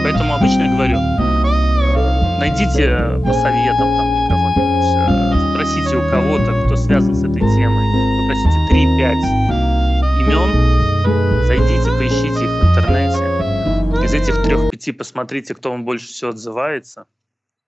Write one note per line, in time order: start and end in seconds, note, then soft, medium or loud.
0.00 0.11 D#2 medium
0.00 0.13 D#3 medium
0.00 0.15 G3 soft
0.00 0.15 C4 soft
0.00 0.15 F4 medium
0.00 0.18 D#5 medium
0.15 0.39 A#1 medium
0.15 1.17 A#2 medium
0.15 0.45 F5 medium
0.41 0.92 A#1 medium
0.41 1.14 G3 medium
0.41 1.15 C4 medium
0.41 1.15 F4 medium
0.41 0.92 G5 medium
0.92 1.17 D#2 medium
0.92 1.20 F5 medium
1.18 2.18 C2 medium
1.18 2.20 C3 soft
1.18 1.92 A#3 soft
1.18 1.92 D#4 soft
1.18 1.93 F#4 medium
1.18 1.43 D#5 medium
1.44 1.83 D#5 medium
1.83 1.98 C#5 medium
1.96 2.70 D#4 soft
1.96 2.70 A4 medium
1.96 2.70 C#5 soft
1.96 2.74 F5 medium
2.22 2.46 F2 medium
2.22 3.24 F3 soft
2.47 2.96 C2 medium
2.74 3.07 D#4 medium
2.74 3.08 A4 medium
2.74 3.08 C#5 medium
2.99 3.24 C2 medium
3.25 4.25 A#1 medium
3.25 4.27 A#3 soft
3.25 3.74 C#4 soft
3.25 3.74 G#4 soft
3.25 3.74 C5 medium
3.25 4.26 G#5 loud
3.78 4.52 C#4 soft
3.78 4.52 G#4 soft
3.78 4.52 C5 medium
4.29 4.54 F2 medium
4.29 5.31 F3 medium
4.29 5.09 G#5 loud
4.56 5.09 F2 medium
4.56 5.04 C#4 medium
4.56 5.04 G#4 medium
4.56 5.04 C5 medium
5.07 5.32 A#1 medium
5.07 6.07 G3 medium
5.07 6.07 C#4 medium
5.07 6.07 F4 medium
5.07 5.35 F5 medium
5.33 6.34 D#2 medium
5.33 6.35 D#3 medium
5.33 5.89 D#5 medium
5.87 6.90 C#5 medium
6.11 6.85 G3 soft
6.11 6.85 C#4 soft
6.11 6.86 F4 medium
6.37 6.62 A#1 medium
6.37 7.39 A#2 medium
6.64 7.15 A#1 medium
6.89 7.37 G3 medium
6.89 7.37 C#4 medium
6.89 7.37 F4 medium
7.15 7.40 D#2 medium
7.40 8.41 G#1 medium
7.40 8.42 G#3 medium
7.40 7.88 C4 medium
7.40 7.89 F4 soft
7.40 7.89 A#4 medium
7.40 8.42 A#5 loud
7.93 8.45 C4 medium
7.93 8.45 F4 soft
7.93 8.45 A#4 medium
8.44 8.69 D#2 medium
8.44 9.46 D#3 medium
8.44 9.26 A#5 medium
8.70 9.25 D#2 medium
8.70 9.45 C4 medium
8.70 9.45 F4 medium
8.70 9.45 A#4 medium
9.23 9.48 G#1 medium
9.23 9.52 G5 medium
9.48 10.49 C2 medium
9.48 10.50 C3 medium
9.48 10.01 A#3 medium
9.48 10.01 D#4 soft
9.48 10.01 F#4 medium
9.48 10.02 F5 medium
10.03 11.07 D#5 medium
10.26 11.01 A3 soft
10.26 11.01 D#4 soft
10.26 11.01 G#4 medium
10.52 10.78 B1 medium
10.52 11.54 B2 medium
10.80 11.32 F#2 medium
11.05 11.39 A3 medium
11.05 11.39 D#4 soft
11.05 11.40 G#4 medium
11.05 11.61 B4 medium
11.31 11.55 B1 medium
11.57 12.57 A#1 medium
11.57 12.60 A#3 soft
11.57 12.06 C#4 soft
11.57 12.06 G#4 soft
11.57 12.06 C5 medium
11.57 11.84 C5 medium
11.85 12.39 C5 medium
12.10 12.62 C#4 soft
12.10 12.62 G#4 soft
12.10 12.62 C5 medium
12.37 12.91 D#5 medium
12.62 12.86 F2 medium
12.62 13.64 F3 soft
12.88 13.41 F2 medium
12.88 13.62 C#4 medium
12.88 13.62 G#4 medium
12.88 13.62 C5 medium
12.88 13.17 F5 medium
13.16 13.43 C#5 medium
13.39 13.64 G1 medium
13.39 13.78 E5 medium
13.65 14.66 F#1 medium
13.65 14.67 F#2 medium
13.65 14.40 E3 soft
13.65 14.40 A#3 soft
13.65 14.40 D#4 medium
13.94 14.32 C5 medium
14.32 14.45 A#4 medium
14.43 14.70 E3 medium
14.43 14.70 A#3 medium
14.43 14.70 D#4 soft
14.43 14.70 A#4 medium